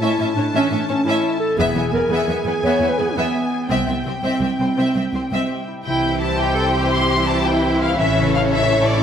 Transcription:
Already playing: harp A2 E4 A4 C#5, violin section A5
0.01 cello section A2, viola section C#4, clarinet E4, violin section E5, harp E5
0.18 cello section A2, viola section C#4, harp A4, violin section E5
0.36 cello section A2, viola section C#4, clarinet D4, harp E4, violin section C#5
0.54 cello section A2, harp E3, viola section C#4, violin section E5
0.71 cello section A2, harp C#4, viola section C#4, violin section E5
0.88 cello section A2, clarinet C#4, viola section C#4, harp A4, violin section C#5
1.05 cello section A2, viola section C#4, clarinet E4, harp E5
1.09 violin section E5
1.24 harp A4
1.40 harp E4, clarinet A4
1.58 double bass section E1, cello section E2, harp E3, viola section B3, clarinet G#4, violin section E5 G#5
1.75 cello section E2, viola section B3, harp E4, violin section E5
1.92 cello section E2, viola section B3, clarinet A#4, harp B4, violin section B4
2.09 cello section E2, viola section B3, clarinet G#4, violin section E5, harp G#5
2.28 cello section E2, viola section B3, harp B4, violin section E5
2.45 cello section E2, viola section B3, harp G#4, violin section B4
2.63 cello section E2, harp B3, viola section B3, clarinet C#5, violin section E5
2.80 cello section E2, viola section B3, harp E4, violin section E5
2.90 clarinet B4
2.98 cello section E2, viola section B3, clarinet G#4, violin section B4, harp B4
3.15 cello section E2, clarinet B3, viola section B3, violin section E5, harp G#5
3.36 harp B4
3.53 harp G#4
3.69 cello section C2, double bass section C2, harp C3, clarinet B3, viola section C4, violin section E5 G5
3.87 cello section C2, viola section C4, harp C4, violin section E5
4.05 cello section C2, viola section C4, harp G4, violin section C5
4.23 cello section C2, clarinet C4, viola section C4, harp E5, violin section E5
4.40 cello section C2, viola section C4, harp G4, violin section E5
4.59 cello section C2, viola section C4, harp E4, violin section C5
4.77 cello section C2, harp G3, viola section C4, violin section E5
4.95 cello section C2, viola section C4, harp C4, violin section E5
5.13 cello section C2, viola section C4, harp G4, violin section C5
5.31 cello section C2, viola section C4, harp E5, violin section E5
5.50 harp G4
5.68 harp E4
5.84 double bass section C2, harp C3, viola section E3 E4, french horn section C4 E4, cello section E4, violin section G4 C5 G5
6.04 harp C4
6.20 harp G4, violin section A5
6.39 cello section G4, harp E5, violin section G5
6.57 harp G4, cello section A4
6.76 harp E4, cello section G4
6.92 harp G3, violin section C6
7.11 harp C4
7.27 harp G4, violin section A5
7.46 cello section E4, harp E5, violin section G5
7.64 harp G4
7.82 harp E4, violin section F5
7.98 double bass section A1, harp A2, french horn section C#3, cello section C#4, violin section A4 C#5 E5
8.18 harp C#3
8.35 harp A4, violin section F5
8.53 violin section E5, harp E5
8.70 harp A4
8.86 harp E4, violin section D5

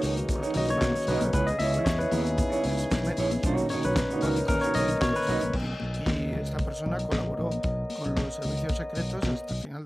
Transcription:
Already playing: tine electric piano D#3 A#3 C#4 F#4 G#4 A#4 B4, brass ensemble A#3 C#4 D#4
0.02 fingered electric bass C#2, clean electric guitar A#3 D#4 F#4 C#5, open hi-hat, shaker
0.17 muted clean electric guitar stroke, closed hi-hat, shaker
0.28 muted clean electric guitar stroke, kick, closed hi-hat, muted conga, shaker
0.43 clean electric guitar A#3 D#4 F#4 C#5, shaker
0.54 fingered electric bass B1, tine electric piano D#3 A#3 C#4 D#5, clean electric guitar A#3 D#4 F#4 C#5, open hi-hat, muted conga
0.69 tine electric piano C#5, muted clean electric guitar stroke, closed hi-hat, shaker
0.81 fingered electric bass B2, kick, snare, clap, closed hi-hat, high conga, shaker
0.96 muted clean electric guitar stroke, shaker
1.07 fingered electric bass B1, clean electric guitar A#3 D#4 F#4 D#5, tine electric piano B4, open hi-hat, shaker
1.21 fingered electric bass B1, muted clean electric guitar stroke, closed hi-hat, high conga, shaker
1.32 fingered electric bass C#2, brass ensemble C#3 G#4, clean electric guitar B3 E4 G#4 C#5, tine electric piano B4, kick, closed hi-hat, shaker
1.47 tine electric piano D#5, muted clean electric guitar stroke, shaker
1.59 fingered electric bass C#2, clean electric guitar B3 E4 G#4 C#5, tine electric piano E5, open hi-hat, muted conga
1.73 clean electric guitar B3 E4 G#4 C#5, closed hi-hat, shaker
1.85 fingered electric bass E2, tine electric piano C#5, muted clean electric guitar stroke, kick, snare, clap, closed hi-hat, high conga, shaker
1.99 clean electric guitar B3 E4 G#4 C#5, tine electric piano B4, shaker
2.11 fingered electric bass D#2, tine electric piano B3 D#4 E4, clean electric guitar B3 E4 G#4 C#5, open hi-hat, low conga, shaker
2.26 muted clean electric guitar stroke, closed hi-hat, shaker
2.38 muted clean electric guitar stroke, kick, closed hi-hat, muted conga, shaker
2.52 clean electric guitar B3 E4 G#4 C#5, shaker
2.64 fingered electric bass C#2, clean electric guitar B3 E4 G#4 C#5, open hi-hat, muted conga
2.79 muted clean electric guitar stroke, closed hi-hat, shaker
2.91 fingered electric bass B1, muted clean electric guitar stroke, kick, snare, clap, closed hi-hat, high conga, shaker
3.05 muted clean electric guitar stroke, shaker
3.17 fingered electric bass A#1, clean electric guitar B3 E4 G#4 C#5, open hi-hat, shaker
3.31 muted clean electric guitar stroke, closed hi-hat, high conga, shaker
3.43 fingered electric bass B1, tine electric piano A#2 D#3 C#4, brass ensemble A#2 D#4, clean electric guitar A#3 D#4 F#4 C#5, kick, closed hi-hat, muted conga, shaker
3.57 shaker
3.69 clean electric guitar A#3 D#4 F#4 C#5, tine electric piano C#5, open hi-hat, muted conga, shaker
3.83 fingered electric bass B1, clean electric guitar F#4 C#5, tine electric piano B4, closed hi-hat, shaker
3.87 clean electric guitar A#3 D#4
3.96 kick, snare, clap, closed hi-hat, high conga, shaker
4.11 clean electric guitar A#3 D#4 F#4 C#5, shaker
4.21 fingered electric bass C#2, clean electric guitar A#3 D#4, tine electric piano A#4, open hi-hat, shaker
4.25 clean electric guitar F#4 C#5
4.36 muted clean electric guitar stroke, closed hi-hat, shaker
4.48 tine electric piano D#3 A#3 C#4 A#4, muted clean electric guitar stroke, kick, closed hi-hat, muted conga, shaker
4.61 clean electric guitar A#3 D#4 F#4 C#5, tine electric piano C#5, shaker
4.74 fingered electric bass B1, clean electric guitar A#3 D#4 F#4 C#5, tine electric piano D#5, open hi-hat, muted conga, shaker
4.88 muted clean electric guitar stroke, closed hi-hat, shaker
5.01 fingered electric bass B2, tine electric piano C#5, kick, snare, clap, closed hi-hat, high conga, shaker
5.16 tine electric piano B4, muted clean electric guitar stroke, shaker
5.27 fingered electric bass B1, clean electric guitar A#3 D#4 F#4 D#5, open hi-hat, shaker
5.41 fingered electric bass A#1, muted clean electric guitar stroke, closed hi-hat, high conga, shaker
5.53 fingered electric bass B1, brass ensemble B3 A#4 C#5 D#5, kick, crash
5.80 fingered electric bass B1, muted conga
5.94 closed hi-hat
6.06 fingered electric bass D#2, kick, snare, clap, closed hi-hat, high conga
6.33 fingered electric bass C#2, low conga
6.47 closed hi-hat
6.59 kick, closed hi-hat, muted conga
6.86 fingered electric bass B1, muted conga
6.99 closed hi-hat
7.12 fingered electric bass A#1, kick, snare, clap, closed hi-hat, high conga
7.39 fingered electric bass A#1
7.51 closed hi-hat, high conga
7.63 fingered electric bass B1, kick, closed hi-hat
7.90 open hi-hat, muted conga
8.04 fingered electric bass B1, closed hi-hat
8.17 kick, snare, clap, closed hi-hat, high conga
8.42 fingered electric bass C#2, open hi-hat
8.57 closed hi-hat
8.69 kick, closed hi-hat, muted conga
8.95 fingered electric bass B1, open hi-hat, muted conga
9.10 closed hi-hat
9.22 fingered electric bass B2, kick, snare, clap, closed hi-hat, high conga
9.48 fingered electric bass B1, open hi-hat
9.62 closed hi-hat

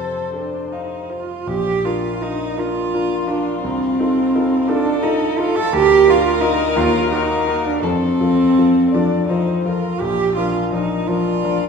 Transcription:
Already playing: grand piano F2 C3 C4, cello A4, violin C5
0.34 cello D4, grand piano A4
0.72 cello D#4, grand piano F5
1.10 cello F4, grand piano C5
1.47 grand piano A#1, cello G4
1.85 grand piano D4 F4 A#4, cello F4
2.21 grand piano D4 F4 A#4, cello D#4
2.56 grand piano D4 F4 A#4, violin F4, cello F4
2.94 grand piano D4 F4 A#4
3.27 cello D4, grand piano D4 F4 A#4
3.62 grand piano C2, cello C4
3.99 grand piano D#4 F4 A4
4.35 grand piano D#4 F4 A4
4.68 cello D4, grand piano D#4 F4 A4, violin A4
5.02 cello D#4, grand piano D#4 F4 A4
5.38 grand piano D#4 F4 A4, cello F4
5.56 cello A4
5.70 grand piano D2, cello G4, violin A#4
6.07 grand piano D4 F4 A#4, cello F4
6.41 grand piano D4 F4 A#4, cello D#4
6.76 grand piano D#2, cello F4
7.11 grand piano A#3 F#4 A#4, cello D#4
7.48 grand piano A#3 F#4 A#4
7.65 cello D4
7.82 grand piano F2, cello C4, violin A4
8.20 grand piano F3 F4 A4
8.58 grand piano F3 F4 A4
8.90 violin D5
8.94 grand piano F3 F4 A4, cello D4
9.28 grand piano F3 F4 A4, cello D#4, violin C5
9.65 grand piano F3 F4 A4, cello F4, violin A#4
10.00 grand piano A#1, cello G4
10.36 grand piano F3 D4 A#4, cello F4
10.72 grand piano F3 D4 A#4, cello D#4
11.07 grand piano F3 D4 A#4, cello F4, violin D5
11.44 grand piano F3 D4 A#4

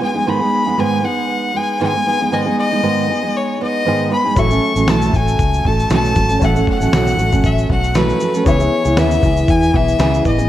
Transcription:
0.00 steel-string acoustic guitar G#3 B3 D#4 G#4, violin G#5
0.14 steel-string acoustic guitar G#3 B3 D#4 G#4
0.26 steel-string acoustic guitar G#2 D#3 G#3 B3 D#4 G#4, violin B5
0.40 steel-string acoustic guitar G#3 B3 D#4 G#4
0.66 steel-string acoustic guitar G#3 B3 D#4 G#4
0.77 steel-string acoustic guitar G#2 D#3 G#3 B3 D#4 G#4, violin G#5
1.02 steel-string acoustic guitar G#3 B3 D#4 G#4, violin F#5
1.54 steel-string acoustic guitar G#3 B3 D#4 G#4, violin G#5
1.80 steel-string acoustic guitar G#2 D#3 G#3 B3 D#4 G#4, violin G#5
1.94 steel-string acoustic guitar G#3 B3 D#4 G#4
2.05 steel-string acoustic guitar G#3 B3 D#4 G#4
2.20 steel-string acoustic guitar G#3 B3 D#4 G#4
2.31 steel-string acoustic guitar G#2 D#3 G#3 B3 D#4 G#4, violin D#5
2.46 steel-string acoustic guitar G#3 B3 D#4 G#4
2.59 violin D#5
2.71 steel-string acoustic guitar G#3 B3 D#4 G#4
2.82 steel-string acoustic guitar G#2 D#3 G#3 B3 D#4 G#4
3.08 steel-string acoustic guitar G#3 B3 D#4 G#4
3.23 steel-string acoustic guitar G#3 B3 D#4 G#4
3.37 violin C#5
3.60 steel-string acoustic guitar G#3 B3 D#4 G#4, violin D#5
3.85 steel-string acoustic guitar G#2 D#3 G#3 B3 D#4 G#4
4.10 steel-string acoustic guitar G#3 B3 D#4 G#4, violin B5
4.25 steel-string acoustic guitar G#3 B3 D#4 G#4
4.35 fingered electric bass A1, steel-string acoustic guitar A2 E3 F#3 A3 C#4 A4, grand piano C#4 F#4 A4 E5, violin C#6, kick, shaker
4.50 steel-string acoustic guitar F#3 A3 C#4 A4, shaker
4.75 fingered electric bass A1, steel-string acoustic guitar F#3 A3 C#4 A4, shaker
4.87 fingered electric bass B1, steel-string acoustic guitar A2 E3 F#3 A3 C#4 A4, violin A5, snare, shaker
5.02 shaker
5.13 fingered electric bass A1, steel-string acoustic guitar F#3 A3 C#4 A4, violin G#5, kick, shaker
5.28 shaker
5.39 fingered electric bass C#2, kick, shaker
5.54 shaker
5.65 fingered electric bass A1, steel-string acoustic guitar F#3 A3 C#4 A4, violin A5, kick
5.79 shaker
5.90 fingered electric bass B1, steel-string acoustic guitar A2 E3 F#3 A3 C#4 A4, violin A5, snare, shaker
6.05 shaker
6.15 fingered electric bass G#1, steel-string acoustic guitar F#3 A3 C#4 A4, kick, shaker
6.29 steel-string acoustic guitar F#3 A3 C#4 A4, shaker
6.39 fingered electric bass A1, steel-string acoustic guitar A2 E3 F#3 A3 C#4 A4, grand piano C#4 F#4 A4, kick, shaker
6.44 grand piano E5, violin F#5
6.55 steel-string acoustic guitar F#3 A3 C#4 A4, shaker
6.67 violin F#5, kick
6.81 fingered electric bass A1, steel-string acoustic guitar F#3 A3 C#4 A4, shaker
6.92 fingered electric bass B1, steel-string acoustic guitar A2 E3 F#3 A3 C#4 A4, snare, shaker
7.07 shaker
7.17 fingered electric bass A1, steel-string acoustic guitar F#3 A3 C#4 A4, shaker
7.32 steel-string acoustic guitar F#3 A3 C#4 A4, kick, shaker
7.44 fingered electric bass A1, violin E5, kick, shaker
7.58 shaker
7.69 fingered electric bass B1, steel-string acoustic guitar F#3 A3 C#4 A4, violin F#5, kick
7.84 shaker
7.95 steel-string acoustic guitar A2 E3 F#3 A3 C#4 A4, violin B4, snare, shaker
8.10 shaker
8.20 steel-string acoustic guitar F#3 A3 C#4 A4, shaker
8.34 steel-string acoustic guitar F#3 A3 C#4 A4, shaker
8.44 fingered electric bass C#2, steel-string acoustic guitar C#3 E3 B3 E4 G#4, grand piano C#4 G#4 B4, violin C#5, kick, shaker
8.48 grand piano E5
8.59 steel-string acoustic guitar B3 E4 G#4, shaker
8.85 fingered electric bass C#2, steel-string acoustic guitar B3 E4 G#4, shaker
8.97 fingered electric bass D#2, steel-string acoustic guitar C#3 E3 B3 E4 G#4, violin E5, snare, shaker
9.11 shaker
9.22 fingered electric bass C#2, steel-string acoustic guitar E3 B3 E4 G#4, kick, shaker
9.37 shaker
9.48 fingered electric bass E2, violin G#5, kick, shaker
9.63 shaker
9.73 fingered electric bass B1, steel-string acoustic guitar E3 B3 E4 G#4, violin E5, kick
9.88 shaker
9.99 fingered electric bass C#2, steel-string acoustic guitar C#3 E3 B3 E4 G#4, snare, shaker
10.14 shaker
10.24 fingered electric bass A1, steel-string acoustic guitar E3 B3 E4 G#4, violin D#5, kick, shaker
10.38 steel-string acoustic guitar B3 E4 G#4, shaker

